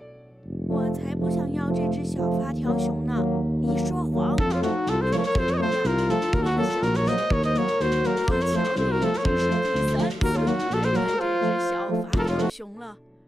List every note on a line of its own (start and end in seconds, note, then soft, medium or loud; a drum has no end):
0.45 2.38 F1 medium
0.69 0.93 F3 soft
0.69 0.94 A3 soft
1.19 1.43 F3 soft
1.19 1.43 A3 soft
1.68 1.93 F3 medium
1.68 1.92 A3 medium
2.18 2.42 F3 medium
2.18 2.41 A3 soft
2.41 4.34 D#2 medium
2.66 2.90 F#3 medium
2.66 2.90 A#3 medium
3.15 3.40 F#3 soft
3.15 3.39 A#3 medium
3.64 3.89 F#3 soft
3.64 3.88 A#3 soft
4.13 4.38 F#3 soft
4.13 4.37 A#3 soft
4.38 4.65 F2 medium
4.38 4.55 F4 medium
4.38 4.53 A4 medium
4.38 kick loud
4.49 4.63 F4 medium
4.49 snare soft
4.54 4.64 C#5 soft
4.61 4.73 F3 soft
4.61 4.71 A3 medium
4.61 4.91 F#4 medium
4.61 snare soft
4.66 4.91 D#4 medium
4.86 5.14 C2 medium
4.86 5.03 F4 medium
4.86 5.03 A4 medium
4.86 snare soft
5.01 5.16 A4 medium
5.01 5.14 C5 medium
5.12 5.23 F3 medium
5.12 5.22 A3 soft
5.12 5.17 A#4 medium
5.12 5.18 C#5 medium
5.12 snare soft
5.18 5.23 A#4 medium
5.18 5.24 C#5 medium
5.23 5.39 A#4 medium
5.23 5.40 C#5 medium
5.23 snare soft
5.35 5.63 F2 medium
5.35 5.53 A4 medium
5.35 5.51 C5 medium
5.35 kick loud
5.47 5.55 C#5 medium
5.47 snare soft
5.52 5.53 C5 medium
5.52 5.59 D#5 medium
5.57 5.70 F3 medium
5.57 5.69 A3 medium
5.57 5.62 A#4 medium
5.57 5.61 C#5 medium
5.62 5.89 A4 medium
5.62 5.88 C5 medium
5.71 snare soft
5.84 6.11 C2 loud
5.84 6.12 F4 medium
5.84 6.12 A#4 medium
5.84 snare soft
5.97 snare soft
6.09 6.19 F3 medium
6.09 6.19 A3 medium
6.09 6.39 F4 medium
6.09 6.35 A4 medium
6.09 snare soft
6.21 snare soft
6.33 6.60 D#2 medium
6.33 6.44 A#4 medium
6.33 kick medium
6.37 6.47 F#4 medium
6.43 6.51 F4 medium
6.43 6.57 F#4 medium
6.43 6.47 A4 soft
6.43 snare soft
6.50 6.60 D#4 medium
6.57 6.68 F#3 medium
6.57 6.67 A#3 medium
6.57 6.84 A4 medium
6.61 6.86 F4 medium
6.69 snare soft
6.82 7.09 A#1 loud
6.82 6.99 F#4 medium
6.82 6.98 A#4 medium
6.82 snare soft
6.94 7.10 A#4 medium
6.94 7.10 C#5 medium
6.94 snare soft
7.06 7.16 F#3 medium
7.06 7.16 A#3 medium
7.06 7.33 C5 medium
7.06 7.34 D#5 loud
7.06 snare soft
7.17 snare soft
7.30 7.57 D#2 medium
7.30 7.43 A#4 medium
7.30 7.44 C#5 medium
7.30 kick medium
7.42 7.58 C5 medium
7.42 7.60 D#5 medium
7.42 snare soft
7.54 7.66 F#3 medium
7.54 7.65 A#3 medium
7.54 7.83 A#4 medium
7.54 7.83 C#5 medium
7.54 snare soft
7.67 snare soft
7.79 8.06 D#2 medium
7.79 8.07 F#4 medium
7.79 8.08 C5 medium
7.79 snare soft
7.91 snare soft
8.04 8.14 F#3 soft
8.04 8.13 A#3 soft
8.04 8.28 F#4 medium
8.04 8.29 A#4 medium
8.04 snare soft
8.16 snare soft
8.28 8.55 F2 medium
8.28 8.44 A4 medium
8.28 8.43 C5 medium
8.28 kick medium
8.40 8.52 A#4 medium
8.40 8.57 C#5 medium
8.40 snare soft
8.51 8.63 F3 medium
8.51 8.63 A3 medium
8.51 8.76 A4 medium
8.51 snare soft
8.56 8.77 C5 medium
8.64 snare soft
8.76 9.03 C2 medium
8.76 8.90 A4 medium
8.76 8.93 C5 medium
8.76 snare soft
8.88 9.02 F#4 medium
8.88 9.05 A#4 medium
9.01 9.11 F3 medium
9.01 9.11 A3 medium
9.01 9.17 F4 medium
9.01 9.19 A4 medium
9.01 snare soft
9.13 9.25 A#4 medium
9.13 snare soft
9.17 9.26 C#5 medium
9.24 9.52 F2 medium
9.24 9.97 A4 medium
9.24 9.97 C5 medium
9.24 kick medium
9.38 snare soft
9.48 9.60 F3 medium
9.48 9.58 A3 medium
9.48 snare soft
9.64 snare soft
9.74 10.00 D2 medium
9.74 snare soft
9.87 snare soft
9.98 10.07 F3 medium
9.98 10.07 A3 medium
9.98 snare soft
10.09 snare soft
10.21 10.48 D#2 loud
10.21 10.35 F#4 medium
10.21 10.38 A#4 loud
10.21 kick medium
10.34 10.49 F4 medium
10.34 10.48 C#5 medium
10.34 snare soft
10.45 10.55 F#3 medium
10.45 10.55 A#3 medium
10.45 10.69 D#4 medium
10.45 10.75 F#4 medium
10.45 snare soft
10.59 snare soft
10.67 10.95 A#1 medium
10.67 10.81 F#4 medium
10.67 snare soft
10.73 10.86 A4 medium
10.79 10.93 A4 medium
10.79 snare soft
10.85 10.97 C5 medium
10.91 11.03 F#3 medium
10.91 11.03 A#3 medium
10.91 11.19 F#4 medium
10.91 snare soft
10.96 11.21 A#4 medium
11.07 snare soft
11.17 11.91 F4 medium
11.17 11.90 C5 medium
11.41 11.52 F3 medium
11.41 11.51 A3 medium
11.89 11.99 F3 medium
11.89 11.99 A3 soft
12.13 12.39 F1 medium
12.13 12.19 F4 medium
12.13 kick medium
12.17 12.26 F4 medium
12.17 12.22 F#4 medium
12.17 12.20 A4 medium
12.17 12.25 A#4 medium
12.24 12.28 A4 medium
12.24 snare soft
12.28 12.43 F4 medium
12.28 12.42 C#5 medium
12.38 12.47 F3 medium
12.38 12.48 A3 medium
12.38 12.50 D#4 medium
12.38 snare soft
12.42 12.50 F#4 medium